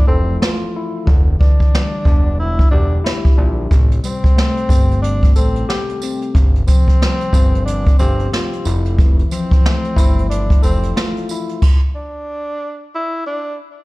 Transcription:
Already playing: E3 F3 A3 E4
0.07 F1 C4 A4
0.42 F4, snare
0.77 E4
1.06 E1 D3, kick
1.40 E3 D4, kick
1.60 kick
1.75 G3, snare
2.05 E1 D4, kick
2.39 E4
2.59 kick
2.71 E1 D4 G4
3.04 E4, snare
3.25 kick
3.37 A#1 D4
3.71 A1 C3, kick, closed hi-hat
3.91 closed hi-hat
4.04 G3 C4, closed hi-hat, tambourine
4.24 kick, closed hi-hat
4.36 A3, snare
4.57 closed hi-hat
4.69 G1 C4, kick, closed hi-hat, tambourine
4.91 closed hi-hat
5.02 D4, closed hi-hat
5.23 kick, closed hi-hat
5.36 A1 C4 A4, closed hi-hat, tambourine
5.56 closed hi-hat
5.69 G4, snare
5.89 closed hi-hat
6.02 C4, closed hi-hat, tambourine
6.22 closed hi-hat
6.35 G1 C3, kick, closed hi-hat
6.55 closed hi-hat
6.67 F3 C4, kick, closed hi-hat, tambourine
6.88 kick, closed hi-hat
7.02 G3, snare
7.21 closed hi-hat
7.33 G1 C4, kick, closed hi-hat, tambourine
7.55 closed hi-hat
7.65 D4, closed hi-hat
7.87 kick, closed hi-hat
7.99 G1 C4 G4, closed hi-hat, tambourine
8.20 closed hi-hat
8.33 F4, snare
8.53 closed hi-hat
8.65 F1 E4, closed hi-hat, tambourine
8.85 closed hi-hat
8.98 E3, kick, closed hi-hat
9.19 closed hi-hat
9.31 F3 C4, closed hi-hat, tambourine
9.51 kick, closed hi-hat
9.66 A3, snare
9.84 closed hi-hat
9.96 G1 E4, kick, closed hi-hat, tambourine
10.18 closed hi-hat
10.30 D4, closed hi-hat
10.50 kick, closed hi-hat
10.62 F1 C4 A4, closed hi-hat, tambourine
10.83 closed hi-hat
10.96 F4, snare
11.17 closed hi-hat
11.29 E4, closed hi-hat, tambourine
11.49 closed hi-hat
11.62 kick, crash
11.95 D4
12.95 E4
13.26 D4

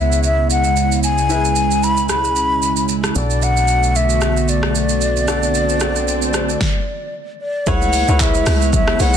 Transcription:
Already playing: C#2 C#3 G#3 B3 E4 G#4 B4 C#5 E5
0.12 shaker
0.24 E5, shaker
0.50 F#5, shaker
0.64 shaker
0.77 shaker
0.92 shaker
1.03 G#5, shaker
1.18 shaker
1.29 C#4 E4 G#4 B4 E5, shaker
1.45 shaker
1.56 shaker
1.71 shaker
1.83 B5, shaker
1.97 shaker
2.09 B5, cross-stick, shaker
2.25 shaker
2.36 shaker
2.63 shaker
2.76 shaker
2.89 shaker
3.04 cross-stick, shaker
3.15 B1 D3 A3 B3 D4 F#4 A4 D5, shaker
3.30 shaker
3.42 F#5, swell, shaker
3.57 shaker
3.68 shaker
3.83 shaker
3.96 E5, shaker
4.10 shaker
4.21 cross-stick, shaker
4.37 shaker
4.48 D5, shaker
4.63 cross-stick
4.75 shaker
4.89 shaker
5.01 shaker
5.17 shaker
5.28 D4 F#4 A4 D5, cross-stick, shaker
5.43 shaker
5.55 shaker
5.69 shaker
5.80 D4 F#4 A4 D5, cross-stick, shaker
5.96 shaker
6.08 shaker
6.22 shaker
6.34 cross-stick, shaker
6.49 shaker
6.61 kick, snare
7.42 D5
7.66 C#2 C#3 G#3 B3 E4 G#4 B4 C#5 F#5, kick, low conga, shaker
7.82 high conga, shaker
7.93 open hi-hat, high conga, shaker
8.08 C#2 E4 G#4 B4 C#5, shaker
8.20 E5, kick, clap, shaker
8.34 shaker
8.46 C#2, cross-stick, open hi-hat, high conga, shaker
8.62 shaker
8.73 E5, kick, low conga, shaker
8.87 cross-stick, high conga
9.00 B1 E4 G#4 B4 C#5 F#5, open hi-hat, shaker
9.14 shaker

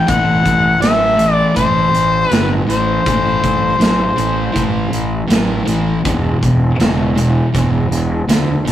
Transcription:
Already playing: G5
0.07 A1 A2 E3 F#5, kick, closed hi-hat
0.46 A1, kick, closed hi-hat
0.80 A1 A2 F#3 E5, snare, closed hi-hat
1.17 A2 E3, closed hi-hat
1.34 D5
1.54 A1 A2 E3 C5, kick, closed hi-hat
1.94 A1, closed hi-hat
2.27 G1 A2 F#3 B4
2.32 snare, closed hi-hat
2.67 A1 A2 E3 C5, closed hi-hat
3.06 A1 A2 E3, kick, closed hi-hat
3.44 A1, kick, closed hi-hat
3.78 A1 A2 F#3, closed hi-hat
3.82 snare
4.16 A1 A2 E3, closed hi-hat
4.53 A1 A2 E3, kick, closed hi-hat
4.93 A1, closed hi-hat
5.28 A1 A2 F#3, closed hi-hat
5.32 snare
5.66 A1 A2 E3, closed hi-hat
6.04 E1 E2 B2, kick, closed hi-hat
6.43 E1, kick, closed hi-hat
6.79 E1 E2 C#3, snare, closed hi-hat
7.15 E2 B2, closed hi-hat
7.54 E1 E2 B2, kick, closed hi-hat
7.91 E1, closed hi-hat
8.28 D2 E2 C#3, snare, closed hi-hat
8.66 E1 E2 B2, closed hi-hat

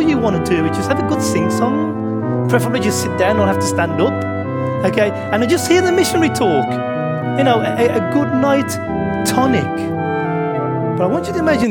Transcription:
0.02 E2 B3 G4
0.30 B3
0.57 G2 E4
0.84 D4
1.10 A2 C4 C5
1.39 F#4
1.67 E4
1.93 A2 C4
2.20 B2 D#4 B4
2.50 E4
2.77 F#2 F#4
3.06 D#4
3.32 G2 E4
3.88 G2 C4 E5
4.16 B3
4.44 C3 E4 C5
4.72 A2
5.00 G2 D4 E5
5.28 C4
5.56 F#2 B3 F#5
5.83 A3
6.11 B2
6.39 A2 F#5
6.67 B2 B3 D#5
6.94 D#3
7.22 B2 D#4 F#5
7.49 A2
7.76 G2 E4 E5
8.04 B2
8.31 A2 E5
8.59 G2 E4
8.86 E2 G3 E4 G5
9.14 A2
9.41 G2 E3 G4
9.70 E3
9.97 D3 A4 G5
10.25 F5
10.53 C3 E3 E5
10.59 D5
10.67 E5
10.81 A#2 A4
11.08 F2 F3 C5 F5
11.38 G3

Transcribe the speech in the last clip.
you want to do is just have a good sing song. Preferably just sit down, not have to stand up. Okay, and then just hear the missionary talk. You know, a, a good night tonic. But I want you to imagine